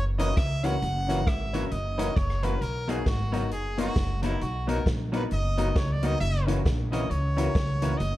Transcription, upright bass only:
Already playing: F#1
0.37 C#2
0.82 F#1
1.27 G#1
1.72 F#1
2.17 F#1
2.61 B1
3.07 G#1
3.52 F#1
3.96 F#1
4.42 B1
4.86 A#1
5.32 F#1
5.76 C#2
6.21 F#1
6.66 A#1
7.10 C#2
7.55 C#2
8.00 F#1

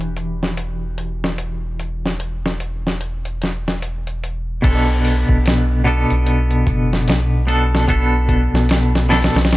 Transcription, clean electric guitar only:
Already playing: E3 D4 F#4 G4
4.62 B2 B3 D4 A4
5.84 B2 B3 D4 A4
7.47 B2 B3 D4 A4
7.88 B2 B3 D4 A4
9.09 B2 B3 D4 A4

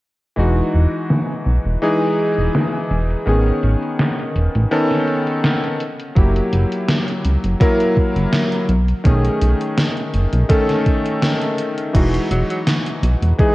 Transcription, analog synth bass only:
0.38 E1
0.74 E1
1.46 B1
1.66 E1
2.38 E1
2.91 E1
3.27 A1
3.63 A1
4.35 E1
4.55 A1
6.16 F#1
6.53 F#1
7.25 C#2
7.44 F#1
8.16 F#1
8.69 B1
9.05 B1
9.42 B1
10.14 F#1
10.33 B1
11.94 E1
12.31 E1
13.03 B1
13.22 E1

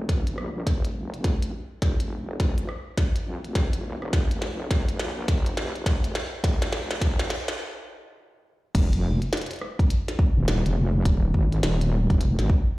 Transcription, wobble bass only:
Already playing: F1
0.38 A#1
0.67 F1
1.14 F1
1.82 F1
3.27 F2
3.45 F1
3.85 D#1
4.13 F1
5.00 A#1
5.28 F1
5.76 F1
6.44 F1
8.75 F1
10.37 D#1
10.66 F1
11.05 D#1
11.34 G#1
11.63 D#1
12.10 F1
12.39 G#1

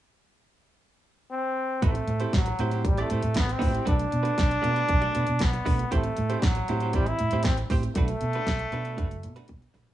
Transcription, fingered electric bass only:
1.83 A1
2.07 A2
2.34 A1
2.59 A2
2.85 A1
3.11 A2
3.24 A2
3.36 A1
3.61 A2
3.87 B1
4.13 B2
4.38 B1
4.65 B2
4.90 B1
5.16 B2
5.29 B2
5.41 B1
5.66 B2
5.92 A1
6.18 A2
6.43 A1
6.69 A2
6.94 A1
7.21 A2
7.32 A2
7.45 A1
7.70 A2
7.96 B1
8.21 B2
8.47 B1
8.72 B2
8.98 F#1
9.24 B2
9.49 B2
9.75 A#1

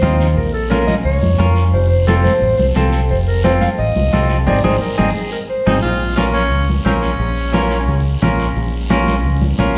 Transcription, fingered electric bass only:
0.02 D#2
0.36 A#1
1.05 C#2
1.22 F2
1.39 F2
1.73 F1
2.42 A1
2.59 C2
2.76 C2
3.10 F1
3.79 A1
3.96 C2
4.13 C2
4.47 G#1
4.65 G#1
4.99 G#1
5.67 G#1
5.84 A#1
6.52 C#2
6.85 A#1
7.19 A#1
7.88 C#2
8.22 A#1
8.56 A#1
9.25 C#2
9.59 A#1

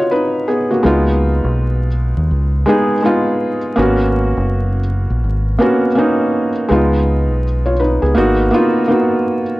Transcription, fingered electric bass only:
0.85 C#2
1.44 B1
2.17 D#2
2.31 C#2
3.78 G#1
4.37 F#1
5.10 A#1
5.24 G#1
6.71 C#2
7.30 B1
8.03 C#2
8.17 G#1

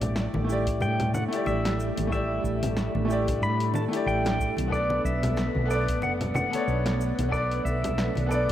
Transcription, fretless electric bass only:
Already playing: A1
0.34 A1
0.81 A2
1.46 A1
1.97 A1
2.44 A1
2.95 A1
3.42 A2
4.06 A1
4.58 B1
5.05 B1
5.56 B1
6.03 F#1
6.68 B1
7.19 B1
7.65 B1
8.16 B1

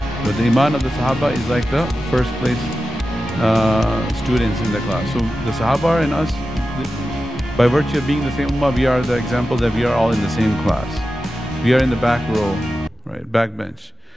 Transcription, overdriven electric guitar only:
Already playing: C#4 F4
0.00 C#3 F3 G#3
0.26 C#3 F3 G#3 C#4 F4
0.79 D#3 A#3 D#4 F#4
2.17 D#3 A#3 D#4 F#4
2.45 D#3 A#3 D#4 F#4
2.99 A#2 F3 A#3 C#4 F4
4.09 C#3 F3 G#3 C#4 F4
5.18 C#3 F3 G#3 C#4 F4
5.46 G#3 C#4 F4
5.73 F3 G#3 C#4 F4
6.00 G#3 C#4 F4
6.28 C#3 F3 G#3 C#4 F4
6.55 G#3 C#4 F4
6.84 F3 G#3 C#4 F4
7.10 G#3 C#4 F4
7.38 C#3 F3 G#3 C#4 F4
7.66 G#3 C#4 F4
7.94 F3 G#3 C#4 F4
8.21 G#3 C#4 F4
8.49 C#3 F3 G#3 C#4 F4
8.76 G#3 C#4 F4
9.03 F3 G#3 C#4 F4
9.32 G#3 C#4 F4
9.59 D#3 A#3 D#4 F#4
9.87 A#3 D#4 F#4
10.14 D#3 A#3 D#4 F#4
10.42 A#3 D#4 F#4
10.69 D#3 A#3 D#4 F#4
10.96 A#3 D#4 F#4
11.25 D#3 A#3 D#4 F#4
11.52 A#3 D#4 F#4
11.79 D#3 A#3 D#4 F#4
12.08 A#3 D#4 F#4
12.35 D#3 A#3 D#4 F#4
12.63 A#3 D#4 F#4

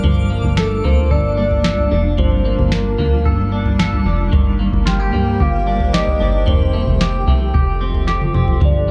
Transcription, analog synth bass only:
0.04 G1
0.44 G1
0.85 D2
1.11 G1
1.92 F1
2.18 G1
2.59 G1
2.99 D2
3.26 G1
4.06 F1
4.33 G1
4.73 G1
5.13 G2
5.40 G1
6.20 G1
6.47 F1
6.87 F1
7.27 C2
7.55 F1
8.34 F1
8.62 G1

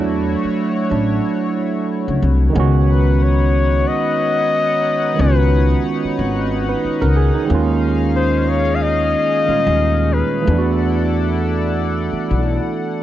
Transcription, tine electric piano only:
Already playing: F#3 A3 D4
0.90 F#3 A3 D4
2.50 D#3 G#3
2.55 B3 C#4
2.60 F#4
5.14 D#3 G#3
5.19 B3 C#4
5.24 F4
5.30 F#4
6.69 B4
7.01 A#4
7.16 G#4
7.35 D#4
7.45 D#3 G#3
7.50 A#3 C#4
7.55 F4
9.46 A#2 D#3 G3 C#4
9.50 G#3 F4
10.42 E3 A3
10.47 B3 D4
10.52 E4
10.58 F#4

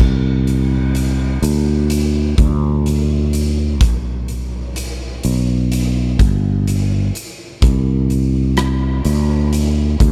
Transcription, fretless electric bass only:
0.00 C2
1.42 D2
2.38 D2
3.81 B1
5.25 B1
6.19 G1
7.62 C2
9.05 D2
10.00 D2

